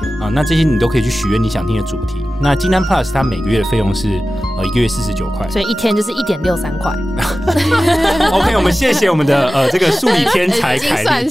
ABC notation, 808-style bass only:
X:1
M:4/4
L:1/16
Q:1/4=75
K:Gblyd
V:1 name="808-style bass" clef=bass
A,,,8- A,,,2 A,,,6 | G,,,6 G,,,6 z4 | G,,,4- G,,, G,,2- G,,/2 G,,,2- G,,,/2 B,,,2 z4 |]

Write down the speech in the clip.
啊，那这些你都可以去许愿你想听的主题。那金丹 Plus 它每个月的费用是 呃一个月四十九块，所以一天就是一点六三块。OK，我们谢谢我们的呃这个数理天才凯莉。